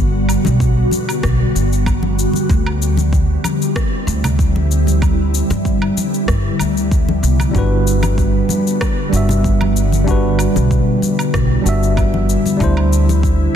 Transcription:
Already playing: upright bass G1, ambient pad D3 G3 B3 F#4
0.29 low woodblock, shaker
0.45 upright bass B1, high conga, shaker
0.60 kick, shaker
0.91 high conga, shaker
1.09 low woodblock, shaker
1.23 upright bass B1, kick, cross-stick, shaker
1.55 upright bass G1, shaker
1.73 shaker
1.86 kick, low woodblock, shaker
2.03 high conga
2.19 shaker
2.33 high conga, shaker
2.49 upright bass D2, ambient pad D3 C4 E4, kick, shaker
2.66 low woodblock
2.82 shaker
2.97 high conga, shaker
3.13 kick, shaker
3.44 high conga, low woodblock, shaker
3.62 shaker
3.76 kick, cross-stick, shaker
4.07 upright bass D2, shaker
4.24 low conga, low woodblock, shaker
4.39 kick, shaker
4.56 high conga
4.71 shaker
4.87 high conga, shaker
5.02 ambient pad B3, kick, low woodblock, shaker
5.34 shaker
5.50 upright bass G2, high conga, shaker
5.65 kick, shaker
5.82 low woodblock
5.97 high conga, shaker
6.14 shaker
6.28 upright bass G2, kick, cross-stick, shaker
6.59 upright bass D2, low woodblock, shaker
6.77 shaker
6.91 kick, shaker
7.09 high conga
7.23 upright bass C2, shaker
7.40 high conga, low woodblock, shaker
7.51 upright bass G1, tine electric piano G3 D4, ambient pad F#4, kick
7.55 tine electric piano F#4 B4, shaker
7.87 shaker
8.03 high conga, low woodblock, shaker
8.18 kick, shaker
8.49 high conga, shaker
8.67 shaker
8.81 kick, cross-stick, low woodblock, shaker
9.10 upright bass G1, tine electric piano G3 D4
9.14 tine electric piano F#4 E5, shaker
9.29 low conga, shaker
9.44 kick, shaker
9.61 high conga, low woodblock
9.76 shaker
9.92 high conga, shaker
10.04 tine electric piano G3 D4, ambient pad E4, kick
10.08 tine electric piano F#4 B4, shaker
10.39 low woodblock, shaker
10.56 upright bass B1, high conga, shaker
10.71 kick, shaker
11.02 high conga, shaker
11.19 low woodblock, shaker
11.34 upright bass B1, kick, cross-stick, shaker
11.62 upright bass G1, tine electric piano G3 D4
11.66 tine electric piano F#4 E5, shaker
11.83 shaker
11.97 kick, low woodblock, shaker
12.14 high conga
12.29 shaker
12.46 high conga, shaker
12.57 upright bass D2, tine electric piano G3 D4, ambient pad G3 C4, kick
12.61 tine electric piano E4 C5, shaker
12.77 low woodblock
12.93 shaker
13.09 high conga, shaker
13.23 kick, shaker

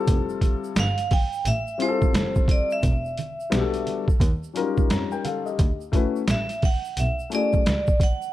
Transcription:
Already playing: grand piano G3 C4 E4 F4 A4
0.08 double bass F1, kick, closed hi-hat, shaker
0.29 shaker
0.41 kick, closed hi-hat, low conga, shaker
0.64 shaker
0.76 double bass G1, vibraphone F5, snare, closed hi-hat, shaker
0.98 closed hi-hat, shaker
1.11 vibraphone G5, kick, open hi-hat, low conga, shaker
1.33 shaker
1.45 double bass A1, vibraphone E5, closed hi-hat, shaker
1.67 shaker
1.78 grand piano G3 C4 E4 F4 G#4, closed hi-hat, shaker
1.82 vibraphone C5
1.88 grand piano A4
2.02 kick, high conga, shaker
2.14 double bass F1, snare, closed hi-hat, high conga, shaker
2.35 kick, shaker
2.48 vibraphone D5, kick, closed hi-hat, low conga, shaker
2.71 vibraphone E5, shaker
2.83 double bass E1, kick, closed hi-hat, shaker
3.05 shaker
3.18 closed hi-hat, low conga, shaker
3.40 shaker
3.50 double bass B1, grand piano G3 B3 D4 F#4 G4, snare, closed hi-hat, shaker
3.60 grand piano A4
3.74 closed hi-hat, shaker
3.87 closed hi-hat, low conga, shaker
4.08 kick, shaker
4.20 double bass D#2, kick, closed hi-hat, shaker
4.43 shaker
4.54 grand piano F#3 C#4 D#4 F4 A#4, closed hi-hat, shaker
4.60 grand piano G3
4.77 kick, high conga, shaker
4.90 double bass F2, grand piano C#5 A#5, snare, closed hi-hat, high conga, shaker
5.11 grand piano A#4 G5, shaker
5.25 grand piano A4 F5, closed hi-hat, low conga, shaker
5.46 grand piano G4 D#5, shaker
5.59 double bass D2, kick, closed hi-hat, shaker
5.81 shaker
5.92 grand piano A3 C#4 E4 F#4 B4, kick, closed hi-hat, low conga, shaker
6.16 shaker
6.28 double bass A1, vibraphone E5, snare, closed hi-hat, shaker
6.49 closed hi-hat, shaker
6.62 vibraphone F#5, kick, open hi-hat, low conga, shaker
6.85 shaker
6.97 double bass B1, vibraphone E5, closed hi-hat, shaker
7.19 shaker
7.30 grand piano A3 C#4 E4 F#4 G#4, closed hi-hat, shaker
7.35 vibraphone D5
7.53 kick, high conga, shaker
7.66 double bass C#2, snare, closed hi-hat, high conga, shaker
7.87 kick, shaker
8.00 vibraphone F#5, kick, closed hi-hat, low conga, shaker
8.22 shaker

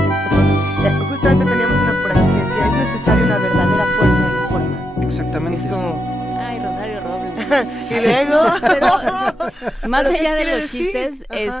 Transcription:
Already playing: violin section B5
0.10 bandoneon G5
0.31 grand piano G1 G2 D3 G3 B3 E4, double bass G1, string section D4 E4 G4, violin section D6
0.77 grand piano G1 G2 D3 G3 B3 E4, double bass G1, string section D4 E4 G4, violin section C#6
1.22 double bass F#1, grand piano F#2 D3 F#3 B3 F#4, string section B3 D4 F#4, violin section B5
1.46 bandoneon B4
1.69 double bass F#1, grand piano F#2 D3 F#3 B3 F#4, string section B3 D4 F#4
2.14 double bass F#1, grand piano F#2 C#3 F#3 A#3 E4, string section A#3 E4 F#4, bandoneon C#5, violin section A#5
2.26 bandoneon A#4
2.50 bandoneon B4
2.59 grand piano C#2 C#3 F#3 A#3 E4, double bass C#2, string section A#3 E4 F#4, bandoneon C#5
2.72 bandoneon D5
2.84 bandoneon C#5
3.05 grand piano B1 B2 D3 F#3 B3 F#4, double bass B1, string section B3 D4 F#4, bandoneon B4, violin section B5
3.53 grand piano F#1 F#2 D3 F#3 B3 F#4, double bass F#1, string section B3 D4 F#4, violin section B5
4.01 grand piano B1 B2 D3 F#3 B3 F#4, double bass B1, string section B3 D4 F#4
4.43 violin section G5
4.49 double bass F#1, grand piano F#2 C#3 F#3 A#3 E4, string section A#3 E4 F#4, violin section F#5
4.96 grand piano B1 B3 D4 F#4, double bass B1, string section B3 D4 F#4, violin section F#5

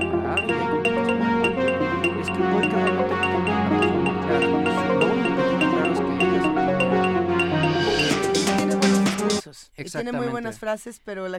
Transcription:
Already playing: string section F2 C3 G#3 G4, ambient pad G#3 F4
0.01 synth arpeggio sound F4, claves
0.13 synth arpeggio sound F4
0.25 synth arpeggio sound G#4
0.37 claves
0.49 string section F#2 C#3 A#3 F#4, supersaw synth A#3, ambient pad C#4, synth arpeggio sound F4, analog polysynth A#4, claves
0.61 synth arpeggio sound F4
0.73 synth arpeggio sound D#4
0.80 ambient pad A#4
0.85 supersaw synth A#3, analog polysynth A#4, synth arpeggio sound F5, claves
0.97 synth arpeggio sound C#5
1.06 synth arpeggio sound C5, ambient pad F#5, claves
1.20 supersaw synth A#3, synth arpeggio sound G#4, analog polysynth A#4
1.44 synth arpeggio sound F4, claves
1.56 supersaw synth C4, analog polysynth C5
1.68 claves
1.80 supersaw synth C4, synth arpeggio sound D#4, analog polysynth C5
1.92 synth arpeggio sound F4
2.04 synth arpeggio sound F4, claves
2.16 synth arpeggio sound G#4
2.28 claves
2.39 supersaw synth F#3, synth arpeggio sound F4, analog polysynth F#4
2.52 synth arpeggio sound F4
2.63 synth arpeggio sound D#4, claves
2.75 supersaw synth F#3, analog polysynth F#4, synth arpeggio sound F5
2.87 synth arpeggio sound C#5, claves
2.99 synth arpeggio sound C5
3.11 supersaw synth F#3, analog polysynth F#4, synth arpeggio sound G#4
3.23 claves
3.35 synth arpeggio sound F4
3.47 supersaw synth G#3, analog polysynth G#4, claves
3.70 supersaw synth G#3, synth arpeggio sound D#4, analog polysynth G#4
3.82 synth arpeggio sound F4, claves
3.94 synth arpeggio sound F4
4.06 synth arpeggio sound G#4, claves
4.30 supersaw synth A#3, synth arpeggio sound F4, analog polysynth A#4
4.42 synth arpeggio sound F4, claves
4.54 synth arpeggio sound D#4
4.66 supersaw synth A#3, analog polysynth A#4, synth arpeggio sound F5, claves
4.77 synth arpeggio sound C#5
4.90 synth arpeggio sound C5
5.01 supersaw synth A#3, synth arpeggio sound G#4, analog polysynth A#4, claves
5.25 synth arpeggio sound F4, claves
5.37 supersaw synth C4, analog polysynth C5
5.61 supersaw synth C4, synth arpeggio sound D#4, analog polysynth C5, claves
5.73 synth arpeggio sound F4
5.85 synth arpeggio sound F4, claves
5.96 synth arpeggio sound G#4
6.20 supersaw synth F#3, synth arpeggio sound F4, analog polysynth F#4, claves
6.32 synth arpeggio sound F4
6.44 synth arpeggio sound D#4, claves
6.56 supersaw synth F#3, analog polysynth F#4, synth arpeggio sound F5
6.68 synth arpeggio sound C#5
6.80 synth arpeggio sound C5, claves
6.92 supersaw synth F#3, analog polysynth F#4, synth arpeggio sound G#4
7.04 claves
7.16 synth arpeggio sound F4, reverse cymbal
7.28 supersaw synth F3, analog polysynth F4
7.39 claves
7.52 supersaw synth D#3, analog polysynth D#4, synth arpeggio sound D#4
7.63 synth arpeggio sound F4, claves
7.75 synth arpeggio sound F4
7.87 synth arpeggio sound G#4
7.99 claves
8.11 string section F2 C3 G#3 G4, analog polysynth G3 G4, supersaw synth G3, synth arpeggio sound F4, ambient pad F4, kick, snare, mid tom, riser, shaker
8.23 synth arpeggio sound F4, shaker
8.35 synth arpeggio sound E4, open hi-hat
8.44 analog polysynth G3 G4, supersaw synth G3, ambient pad G#3, synth arpeggio sound F5, snare, mid tom, shaker
8.53 ambient pad G5
8.58 synth arpeggio sound C5, kick, shaker
8.71 synth arpeggio sound C5, shaker
8.82 analog polysynth G3 G4, supersaw synth G3, synth arpeggio sound G#4, snare, mid tom, open hi-hat
8.94 shaker
9.06 synth arpeggio sound F4, kick, snare, shaker
9.18 supersaw synth G#3, analog polysynth G#3 G#4, mid tom, shaker
9.30 open hi-hat

